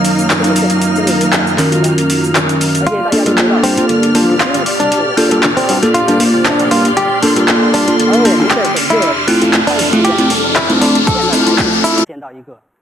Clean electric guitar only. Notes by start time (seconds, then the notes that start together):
2.87 F4
3.63 C4
4.40 F4
4.80 D4
5.57 C4
5.94 F4
6.45 D4
6.71 F4
6.97 G4
7.74 D4
8.51 G4
8.90 E4
9.67 D4
10.05 G4
10.56 E4
10.81 D4
11.07 A4
11.84 E4